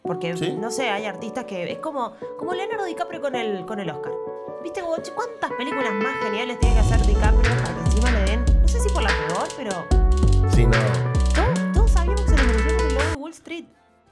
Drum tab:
CC |------------------------------------------------------------------------------------------------|------------------------------------------------------------------------------------------------|------------------------------------------------------------------------------------------------|------------------------------------------------------------------------------------------------|
HH |------------------------------------------------------------------------------------------------|------------------------------------------------------------------------------------------------|------------------------------------------------------------------------------------------------|------------------------------------------------------------------------------------------------|
CP |------------------------------------------------------------------------------------------------|------------------------------------------------------------------------------------------------|------------------------------------------------------------------------------------------------|------------------------------------------------------------------------------------------------|
BD |------------------------------------------------------------------------------------------------|------------------------------------------------------------------------------------------------|------------------------------------------------------------------------------------------------|------------------------------------------------------------------------------------------------|

CC |x-----------------------------------------------------------------------------------------------|------------------------------------------------------------------------------------------------|------------------------------------------------------------------------------------------------|------------------------------------------------------------------------------------------------|
HH |x-----------x--x--x--x--x-----------x-----------x---x---x---x-----------x--x--x--x--x-----------|x-----------x-----------x-----------x---x---x---x-----------x--x--x--x--x-----------x-----------|x-----------x--x--x--x--x-----------x-----------x---x---x---x-----------x--x--x--x--x-----------|x-----------x-----x-----x-----------x-----------x--x--x--x--x-----x-----x-----x-----o-----------|
CP |------------------------------------------------x-----------------------------------x-----------|------------------------------------------------x-----------------------------------------------|------------------------------------------------x-----------------------------------x-----------|------------------------------------------------x-----------------------------------x-----------|
BD |o-----------------o-----------------o-----------------------------------------------------------|------------o-----------------------------------------------------------------------------------|o-----------------o-----------------o-----------------------------------------------------------|------------o-----------------------------o-----------------------------------------------------|